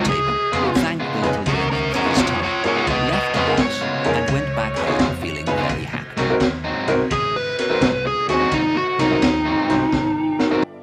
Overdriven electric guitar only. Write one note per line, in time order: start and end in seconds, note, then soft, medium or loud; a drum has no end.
0.28 muted overdriven electric guitar stroke medium
0.52 0.67 C#3 medium
0.52 0.68 G#3 medium
0.52 0.68 B3 medium
0.52 0.68 F4 medium
0.76 muted overdriven electric guitar stroke soft
1.00 1.28 C#3 medium
1.00 1.27 G#3 medium
1.00 1.27 B3 medium
1.00 1.27 F4 medium
1.46 muted overdriven electric guitar stroke soft
2.05 2.25 C#3 medium
2.05 2.25 G#3 medium
2.05 2.24 B3 medium
2.05 2.24 F4 medium
2.40 muted overdriven electric guitar stroke soft
2.76 2.95 C#3 medium
2.76 2.95 G#3 medium
2.76 2.95 B3 medium
2.76 2.95 F4 medium
3.12 muted overdriven electric guitar stroke medium
3.34 3.49 C#3 medium
3.34 3.50 G#3 medium
3.34 3.50 B3 medium
3.34 3.50 F4 medium
3.58 muted overdriven electric guitar stroke soft
3.81 4.09 C#3 medium
3.81 4.09 G#3 medium
3.81 4.09 B3 medium
3.81 4.09 F4 medium
4.28 muted overdriven electric guitar stroke soft
4.87 5.07 C#3 medium
4.87 5.06 G#3 medium
4.87 5.06 B3 medium
4.87 5.06 F4 medium
5.22 muted overdriven electric guitar stroke soft
5.58 5.70 C#3 medium
5.58 5.70 G#3 medium
5.58 5.70 B3 medium
5.58 5.70 F4 medium
5.93 muted overdriven electric guitar stroke medium
6.17 6.32 G#2 medium
6.17 6.32 F#3 medium
6.17 6.33 C4 medium
6.17 6.33 D#4 medium
6.40 muted overdriven electric guitar stroke soft
6.64 6.92 G#2 medium
6.64 6.92 F#3 medium
6.64 6.92 C4 medium
6.64 6.91 D#4 medium
7.11 muted overdriven electric guitar stroke soft
7.70 7.89 G#2 medium
7.70 7.89 F#3 medium
7.70 7.89 C4 medium
7.70 7.88 D#4 medium
8.05 muted overdriven electric guitar stroke soft
8.40 8.59 G#2 medium
8.40 8.60 F#3 medium
8.40 8.59 C4 medium
8.40 8.59 D#4 loud
8.75 muted overdriven electric guitar stroke medium
8.99 9.14 G#2 medium
8.99 9.14 F#3 medium
8.99 9.15 C4 medium
8.99 9.15 D#4 medium
9.23 muted overdriven electric guitar stroke soft
9.45 9.74 G#2 medium
9.45 9.73 F#3 medium
9.45 9.73 C4 medium
9.45 9.73 D#4 medium
9.93 muted overdriven electric guitar stroke medium
10.51 10.64 G#2 medium
10.51 10.64 F#3 medium
10.51 10.64 C4 medium
10.51 10.64 D#4 medium